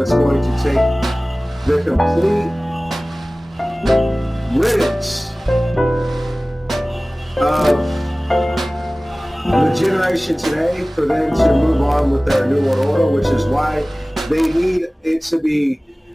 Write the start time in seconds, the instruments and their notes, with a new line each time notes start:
Already playing: upright piano B4 C5 D5 E5
0.07 upright bass B1, upright piano F3 A3 A4 D5, brush sweep
0.11 upright piano B3 D4 F4
0.75 upright piano A4 E5
1.02 brush sweep, snare, hi-hat pedal
1.66 upright bass F2
1.91 upright bass E2, upright piano E3 G#3
1.96 upright piano B3 B4 D5 G#5, brush sweep
2.02 upright piano D4
2.91 brush sweep, snare, hi-hat pedal
3.59 upright piano F5
3.83 upright bass A1, upright piano G3 A3 C4, brush sweep, snare
3.88 upright piano E4 G4 C5 E5
4.80 upright piano D5, brush sweep, snare, hi-hat pedal
5.45 upright bass A#1, upright piano C5
5.74 upright bass E1, upright piano D4 E4 G4 B4, brush sweep
6.70 upright piano D5, brush sweep, snare, hi-hat pedal
7.37 upright piano C5
7.58 upright piano F3 A3
7.63 upright bass D2, upright piano C4 A4, brush sweep, snare
7.67 upright piano F4 D5
8.30 upright piano A4 C5 F5
8.57 brush sweep, snare, hi-hat pedal
9.45 upright piano F3 A3
9.49 upright bass G1, upright piano B3 B4 D5 G5, brush sweep
9.56 upright piano D4
10.43 brush sweep, snare, hi-hat pedal
11.10 upright piano F5
11.31 upright piano E3 G3
11.37 upright bass C2, upright piano B2 G4 B4 E5, brush sweep
11.42 upright piano D4
12.29 upright bass G2, upright piano D5, brush sweep, snare, hi-hat pedal
12.95 upright piano C5
13.22 upright bass G1, upright piano D4 E4 B4, brush sweep
14.16 brush sweep, snare, hi-hat pedal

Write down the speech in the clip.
It's going to take the complete riddance of the generation today for them to move on with their new world order, which is why they need it to be